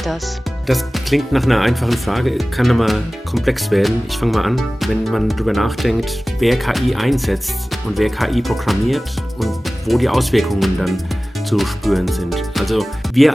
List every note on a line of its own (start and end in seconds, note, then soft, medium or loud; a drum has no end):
0.00 0.17 B1 medium
0.00 0.15 F#4 loud
0.00 0.15 G4 loud
0.00 0.15 B4 loud
0.22 0.41 B1 loud
0.22 0.39 F#4 medium
0.22 0.39 G4 medium
0.22 0.39 B4 medium
0.22 closed hi-hat medium
0.46 0.65 C2 loud
0.46 0.63 C4 loud
0.46 0.63 E4 loud
0.46 0.64 B4 loud
0.46 kick loud
0.46 closed hi-hat medium
0.70 0.89 C2 loud
0.70 0.87 C4 loud
0.70 0.88 E4 loud
0.70 0.88 B4 loud
0.70 closed hi-hat soft
0.94 1.00 C3 soft
0.94 1.12 C4 medium
0.94 1.12 E4 medium
0.94 1.12 B4 loud
0.94 kick loud
0.94 snare loud
0.94 clap loud
0.94 closed hi-hat medium
1.07 1.16 C3 medium
1.19 1.36 C4 medium
1.19 1.36 E4 medium
1.19 1.36 A4 medium
1.19 closed hi-hat soft
1.31 1.50 C2 loud
1.43 1.60 C4 medium
1.43 1.60 E4 medium
1.43 1.60 B4 loud
1.43 kick loud
1.43 closed hi-hat medium
1.67 1.86 E2 loud
1.67 1.84 C4 medium
1.67 1.84 E4 medium
1.67 1.84 B4 medium
1.67 closed hi-hat medium
1.91 2.10 E2 medium
1.91 2.08 C4 loud
1.91 2.09 E4 loud
1.91 2.09 G4 loud
1.91 kick loud
1.91 snare loud
1.91 clap loud
1.91 closed hi-hat medium
2.15 2.35 D#2 loud
2.15 2.33 C4 medium
2.15 2.33 E4 medium
2.15 2.33 B4 medium
2.15 closed hi-hat medium
2.40 2.59 E2 loud
2.40 2.57 D4 loud
2.40 2.57 E4 loud
2.40 2.57 G#4 loud
2.40 kick loud
2.40 closed hi-hat medium
2.64 2.83 E2 medium
2.64 2.81 D4 loud
2.64 2.81 E4 loud
2.64 2.81 F#4 loud
2.64 closed hi-hat soft
2.88 3.05 D4 medium
2.88 3.05 E4 medium
2.88 3.05 G#4 medium
2.88 kick loud
2.88 snare loud
2.88 clap loud
2.88 closed hi-hat medium
3.00 3.10 E3 medium
3.12 3.29 D4 medium
3.12 3.30 E4 medium
3.12 3.30 G#4 medium
3.12 closed hi-hat soft
3.25 3.43 E2 medium
3.37 3.54 D4 medium
3.37 3.54 E4 medium
3.37 3.54 B4 loud
3.37 kick loud
3.37 closed hi-hat medium
3.61 3.80 G#2 medium
3.61 3.78 D4 medium
3.61 3.78 E4 medium
3.61 3.78 G#4 loud
3.61 closed hi-hat medium
3.84 4.04 G#2 loud
3.84 4.02 D4 loud
3.84 4.02 E4 loud
3.84 4.02 F#4 loud
3.84 kick loud
3.84 snare loud
3.84 clap loud
3.84 closed hi-hat medium
4.09 4.28 G#1 medium
4.09 4.26 D4 medium
4.09 4.26 E4 medium
4.09 4.26 F#4 medium
4.09 closed hi-hat medium
4.33 4.52 A1 loud
4.33 4.50 D4 loud
4.33 4.50 G4 loud
4.33 4.51 A4 loud
4.33 kick loud
4.33 closed hi-hat medium
4.57 4.76 A1 loud
4.57 4.75 D4 loud
4.57 4.75 G4 loud
4.57 4.75 A4 loud
4.57 closed hi-hat soft
4.81 4.99 D4 medium
4.81 4.99 G4 medium
4.81 4.99 A4 loud
4.81 kick loud
4.81 snare loud
4.81 clap loud
4.81 closed hi-hat medium
4.94 5.03 A2 medium
5.06 5.23 D4 medium
5.06 5.23 G4 medium
5.06 5.23 A4 medium
5.06 closed hi-hat soft
5.18 5.37 A1 medium
5.30 5.47 D4 medium
5.30 5.47 G4 medium
5.30 5.47 A4 loud
5.30 kick loud
5.30 closed hi-hat medium
5.54 5.73 D2 medium
5.54 5.71 D4 medium
5.54 5.71 G4 medium
5.54 5.72 A4 medium
5.54 closed hi-hat medium
5.78 5.97 D2 loud
5.78 5.96 D4 loud
5.78 5.96 G4 loud
5.78 5.96 A4 loud
5.78 kick loud
5.78 snare loud
5.78 clap loud
5.78 closed hi-hat medium
6.03 6.22 F#1 loud
6.03 6.20 D4 medium
6.03 6.20 G4 medium
6.03 6.20 A4 medium
6.03 closed hi-hat medium
6.27 6.46 G1 loud
6.27 6.44 F#4 loud
6.27 6.44 G4 loud
6.27 6.44 B4 loud
6.27 kick loud
6.27 closed hi-hat medium
6.27 shaker medium
6.39 shaker soft
6.51 6.70 G1 loud
6.51 6.68 F#4 loud
6.51 6.68 G4 loud
6.51 6.68 A4 loud
6.51 closed hi-hat soft
6.51 shaker soft
6.63 shaker medium
6.75 6.80 G2 soft
6.75 6.92 F#4 medium
6.75 6.92 G4 medium
6.75 6.93 B4 loud
6.75 kick loud
6.75 snare loud
6.75 clap loud
6.75 closed hi-hat medium
6.75 shaker medium
6.88 6.97 G2 loud
6.88 shaker medium
6.99 7.17 F#4 medium
6.99 7.17 G4 medium
6.99 7.17 B4 loud
6.99 closed hi-hat soft
6.99 shaker soft
7.12 7.30 G1 medium
7.12 shaker medium
7.24 7.41 F#4 medium
7.24 7.41 G4 medium
7.24 7.41 B4 loud
7.24 kick loud
7.24 closed hi-hat medium
7.24 shaker medium
7.36 shaker medium
7.48 7.67 B1 medium
7.48 7.65 F#4 medium
7.48 7.65 G4 medium
7.48 7.65 B4 medium
7.48 closed hi-hat medium
7.48 shaker medium
7.60 shaker medium
7.71 7.91 B1 medium
7.71 7.89 F#4 loud
7.71 7.89 G4 loud
7.71 7.89 A4 loud
7.71 kick loud
7.71 snare medium
7.71 clap loud
7.71 closed hi-hat medium
7.71 shaker medium
7.84 shaker soft
7.96 8.15 B1 loud
7.96 8.13 F#4 medium
7.96 8.13 G4 medium
7.96 8.14 B4 medium
7.96 closed hi-hat medium
7.96 shaker medium
8.08 shaker medium
8.20 8.39 C2 loud
8.20 8.37 C4 loud
8.20 8.38 E4 loud
8.20 8.38 B4 loud
8.20 kick loud
8.20 closed hi-hat medium
8.20 shaker medium
8.32 shaker soft
8.45 8.64 C2 loud
8.45 8.62 C4 loud
8.45 8.62 E4 loud
8.45 8.62 B4 loud
8.45 open hi-hat medium
8.45 shaker soft
8.57 shaker medium
8.68 8.74 C3 soft
8.68 8.86 C4 medium
8.68 8.86 E4 medium
8.68 8.86 B4 loud
8.68 kick loud
8.68 snare loud
8.68 clap loud
8.68 closed hi-hat medium
8.68 shaker medium
8.81 8.90 C3 medium
8.81 shaker medium
8.93 9.10 C4 medium
8.93 9.10 E4 medium
8.93 9.10 B4 medium
8.93 open hi-hat medium
8.93 shaker soft
9.05 9.24 C2 medium
9.05 shaker medium
9.17 9.34 C4 medium
9.17 9.34 E4 medium
9.17 9.35 B4 loud
9.17 kick loud
9.17 closed hi-hat medium
9.17 shaker medium
9.30 shaker medium
9.41 9.60 E2 loud
9.41 9.58 C4 medium
9.41 9.59 E4 medium
9.41 9.59 B4 medium
9.41 open hi-hat medium
9.41 shaker medium
9.54 shaker medium
9.65 9.85 E2 medium
9.65 9.83 C4 loud
9.65 9.83 E4 loud
9.65 9.83 B4 loud
9.65 kick loud
9.65 snare loud
9.65 clap loud
9.65 closed hi-hat medium
9.65 shaker medium
9.78 shaker medium
9.90 10.09 D#2 medium
9.90 10.07 C4 medium
9.90 10.07 E4 medium
9.90 10.07 B4 loud
9.90 open hi-hat medium
9.90 shaker medium
10.02 shaker medium
10.14 10.33 E2 loud
10.14 10.31 D4 loud
10.14 10.31 E4 loud
10.14 10.31 G#4 loud
10.14 kick loud
10.14 closed hi-hat medium
10.14 shaker medium
10.26 shaker medium
10.38 10.57 E2 medium
10.38 10.55 D4 loud
10.38 10.55 E4 loud
10.38 10.55 G#4 loud
10.38 open hi-hat medium
10.38 shaker soft
10.50 shaker medium
10.62 10.67 E3 soft
10.62 10.79 D4 medium
10.62 10.80 E4 medium
10.62 10.80 G#4 loud
10.62 kick loud
10.62 snare loud
10.62 clap loud
10.62 closed hi-hat medium
10.62 shaker medium
10.75 10.84 E3 medium
10.75 shaker medium
10.87 11.04 D4 medium
10.87 11.04 E4 medium
10.87 11.04 G#4 medium
10.87 open hi-hat medium
10.87 shaker soft
10.99 11.18 E2 medium
10.99 shaker medium
11.11 11.28 D4 medium
11.11 11.28 E4 medium
11.11 11.28 G#4 loud
11.11 kick loud
11.11 closed hi-hat medium
11.11 shaker medium
11.23 shaker medium
11.35 11.54 G#2 medium
11.35 11.52 D4 medium
11.35 11.52 E4 medium
11.35 11.52 G#4 loud
11.35 open hi-hat medium
11.35 shaker medium
11.47 shaker medium
11.58 11.78 G#2 loud
11.58 11.76 D4 loud
11.58 11.76 E4 loud
11.58 11.76 G#4 loud
11.58 kick loud
11.58 snare loud
11.58 clap loud
11.58 closed hi-hat medium
11.58 shaker medium
11.71 shaker medium
11.83 12.02 G#1 medium
11.83 12.00 D4 medium
11.83 12.01 E4 medium
11.83 12.01 G#4 medium
11.83 open hi-hat medium
11.83 shaker medium
11.95 shaker medium
12.07 12.26 A1 loud
12.07 12.25 D4 loud
12.07 12.25 G4 loud
12.07 12.25 A4 loud
12.07 kick loud
12.07 closed hi-hat medium
12.07 shaker medium
12.20 shaker soft
12.32 12.51 A1 loud
12.32 12.49 D4 loud
12.32 12.49 G4 loud
12.32 12.49 A4 loud
12.32 open hi-hat medium
12.32 shaker soft
12.44 shaker medium
12.55 12.61 A2 soft
12.55 12.73 D4 medium
12.55 12.73 G4 medium
12.55 12.73 A4 loud
12.55 kick loud
12.55 snare loud
12.55 clap loud
12.55 closed hi-hat medium
12.55 shaker medium
12.68 12.77 A2 loud
12.68 shaker medium
12.80 12.97 D4 medium
12.80 12.97 G4 medium
12.80 12.97 A4 medium
12.80 open hi-hat medium
12.80 shaker soft
12.92 13.02 A1 medium
12.92 shaker medium
13.04 13.10 D4 medium
13.04 13.10 G4 medium
13.04 13.10 A4 loud
13.04 kick loud
13.04 snare medium
13.04 closed hi-hat medium
13.04 shaker medium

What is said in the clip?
das? Das klingt nach einer einfachen Frage, kann aber komplex werden. Ich fange mal an, wenn man darüber nachdenkt, wer KI einsetzt und wer KI programmiert und wo die Auswirkungen dann zu spüren sind. Also wir